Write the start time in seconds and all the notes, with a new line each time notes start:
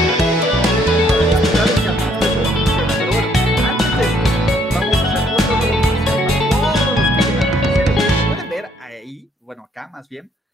Already playing: E3
0.00 B3 D4 G#4
0.09 B4
0.19 E3 B3 D4 G#4 E5, kick, ride
0.32 A4
0.42 B4 D5, ride
0.53 B1
0.64 A4 C#5, snare, ride
0.86 E2 E3 B3 D4 G#4 B4, ride
0.99 A4
1.09 C#5, kick, ride
1.20 E2 D5
1.32 B4, kick, ride
1.43 C#5, snare
1.54 A#1 E3 B3 D4 G#4 B4, snare
1.65 D5, snare
1.76 A1 A2 A4 E5, kick, closed hi-hat
1.89 F#5
1.98 A1 C#4, closed hi-hat
2.11 E5
2.21 A1 E3 C#5, snare, closed hi-hat
2.31 F#1 A4
2.44 E4 B4, closed hi-hat
2.56 A4
2.66 C#4, kick, snare, closed hi-hat
2.78 B4
2.89 A2 C#5, snare, closed hi-hat
3.00 F#4
3.11 A1 E4 G#4, closed hi-hat
3.22 A4
3.35 B1 B2 F#4 A4, kick, closed hi-hat
3.46 A4
3.57 B1 A3 B4, kick, closed hi-hat
3.79 B1 F#3 F#5, snare, closed hi-hat
3.92 A1
4.02 D4 B4, closed hi-hat
4.14 A4
4.25 A3 C#5, kick, snare, closed hi-hat
4.37 B4
4.48 F#2 C#5, kick, closed hi-hat
4.70 B1 D4 B4, closed hi-hat
4.82 G#4
4.93 F#1 F#2 F#4 E5, kick, closed hi-hat
5.04 A4 F#5
5.16 F#1 A3, closed hi-hat
5.27 E5
5.38 F#1 F#3 C#5, snare, closed hi-hat
5.50 E1 A4
5.61 C#4 B4, closed hi-hat
5.73 E4 A4
5.83 A3, kick, closed hi-hat
5.95 B4
6.06 C#3 C#5, closed hi-hat
6.18 F#4
6.29 F#1 C#4 G#4, closed hi-hat
6.40 E4 A4
6.51 G#1 G#2 G#4, kick, closed hi-hat
6.63 B4
6.74 G#1 B3 C#5, snare
6.96 G#1 E3 G#5, high tom
7.09 B1
7.19 C#4 C#5, snare
7.30 B4
7.41 B3 C#5, kick
7.52 B4, mid tom
7.63 G#2 C#5, mid tom
7.76 kick
7.86 G#1 C#4 B4, floor tom
7.97 G#4, snare
8.08 A1 A2 E3 C#4 E4 A4, kick, crash
8.12 A4